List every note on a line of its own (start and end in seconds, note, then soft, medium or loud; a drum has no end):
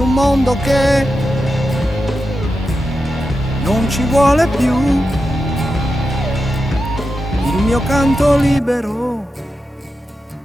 0.00 0.22 F#1 medium
0.00 0.23 F#2 loud
0.00 0.22 A#5 loud
0.23 0.57 G1 loud
0.23 0.58 G2 loud
0.23 0.43 G5 medium
0.23 kick loud
0.23 crash medium
0.44 0.64 F5 medium
0.58 0.82 C1 loud
0.58 0.83 C2 loud
0.58 crash medium
0.65 2.44 C5 medium
0.84 1.78 C1 loud
0.84 1.80 C2 loud
0.84 kick loud
0.84 crash medium
1.20 crash medium
1.35 snare soft
1.46 crash medium
1.81 2.39 G#1 loud
1.81 2.42 G#2 loud
1.81 kick loud
1.81 crash medium
2.07 snare loud
2.07 crash medium
2.43 2.67 F#1 loud
2.43 2.68 F#2 loud
2.43 kick loud
2.43 crash medium
2.68 3.26 D#1 loud
2.68 3.29 D#2 loud
2.68 kick loud
2.68 crash medium
3.05 crash medium
3.30 4.23 C1 loud
3.30 4.26 C2 loud
3.30 kick loud
3.30 crash medium
3.66 crash medium
3.80 snare soft
3.91 crash medium
4.26 4.84 G#1 loud
4.26 4.86 G#2 loud
4.26 kick loud
4.26 crash medium
4.53 4.72 D#5 loud
4.53 snare loud
4.53 crash medium
4.74 4.91 F5 medium
4.88 5.11 F#1 medium
4.88 5.12 F#2 loud
4.88 kick loud
4.88 crash medium
4.92 5.12 G5 medium
5.13 5.70 D#1 loud
5.13 5.73 D#2 loud
5.13 6.32 G5 loud
5.13 kick loud
5.13 crash medium
5.49 crash medium
5.74 6.67 C1 loud
5.74 6.70 C2 loud
5.74 kick medium
5.74 crash medium
6.10 crash medium
6.35 crash medium
6.71 7.28 G#1 loud
6.71 7.31 G#2 loud
6.71 kick loud
6.71 crash medium
6.77 6.96 A#5 loud
6.97 7.17 C6 medium
6.97 snare loud
6.97 crash medium
7.17 7.37 G5 loud
7.33 7.56 F#1 medium
7.33 7.58 F#2 loud
7.33 kick loud
7.33 crash medium
7.38 7.58 A#5 loud
7.58 8.15 D#1 loud
7.58 8.18 D#2 loud
7.58 7.79 C6 loud
7.58 kick loud
7.58 crash loud
7.81 7.99 G5 medium
7.95 crash medium
8.01 8.19 A#5 loud
8.19 8.60 C1 medium
8.19 8.60 C2 loud
8.19 8.40 C6 loud
8.19 kick loud
8.19 crash medium
8.40 8.59 G5 medium
8.56 crash medium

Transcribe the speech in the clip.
un mondo che non ci vuole più il mio canto libero